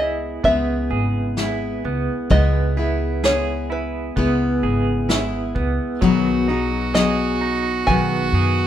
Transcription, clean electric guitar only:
Already playing: B3 E4 G#4
0.44 B3
0.91 G#4
1.38 E4
1.85 B3
2.31 B3
2.77 E4
3.24 G#4
3.70 E4
4.16 B3
4.63 G#4
5.09 E4
5.55 B3
6.01 F#3
6.48 D#4
6.94 G#4
7.41 D#4
7.87 B3
8.34 G#4

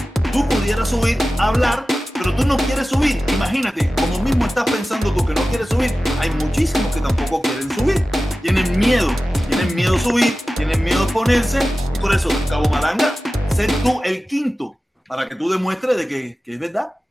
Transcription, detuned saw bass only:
0.16 F1
0.33 F1
0.68 F1
1.20 F1
1.55 F1
2.24 G1
2.93 F1
3.11 F1
3.80 F1
4.15 D#1
4.32 F1
5.01 G1
5.71 F1
5.88 F1
6.23 F1
6.75 F1
7.10 F1
7.79 G1
8.48 F1
8.66 F1
9.00 F1
9.87 F1
10.56 G1
11.26 F1
11.43 F1
11.78 F1
12.30 F1
12.64 F1
13.34 G1

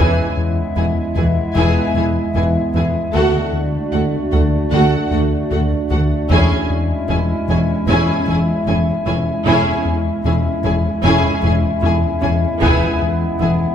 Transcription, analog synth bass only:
0.00 E2
0.37 E2
0.76 E2
1.16 E2
1.55 E2
1.94 E2
2.34 E2
2.74 E2
3.14 D2
3.53 D2
3.93 D2
4.33 D2
4.71 D2
5.11 D2
5.51 D2
5.91 D2
6.30 E2
6.70 E2
7.09 E2
7.48 E2
7.88 E2
8.28 E2
8.67 E2
9.07 E2
9.46 E2
9.85 E2
10.25 E2
10.64 E2
11.04 E2
11.43 E2
11.83 E2
12.23 E2
12.62 E2
13.02 E2
13.42 E2

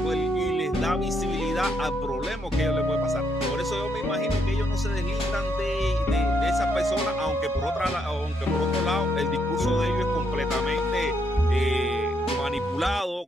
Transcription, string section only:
2.52 C#5 A#5 B5 D#6
6.08 G#5 C6
7.85 E5 G5
9.61 B3 F#5 G#5 D#6

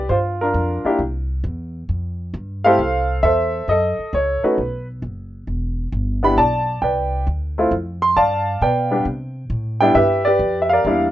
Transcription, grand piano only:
Already playing: D5
0.09 F4 C5
0.41 D4 F4 A#4
0.85 A#3 D4 E4 G4
2.64 A3 C4 E4 G4 A4 C5 F5
3.23 A4 C5 E5
3.69 A4 D#5
4.14 C#5
4.43 A3 C#4 D#4 F#4 B4
6.23 B3 D4 E4 G4 B5
6.38 D5 A5
6.82 B4 D5 G5
7.58 A3 C4 E4 F4
8.02 C6
8.17 D5 F5 A5
8.62 B4 D5 G5
8.91 G3 B3 D4 G4
9.80 G3 B3 D4 E4 G5
9.95 G4 B4 E5
10.25 G4 B4 D5
10.62 E5
10.69 A#4 D5 F5
10.86 G3 A#3 D4 E4

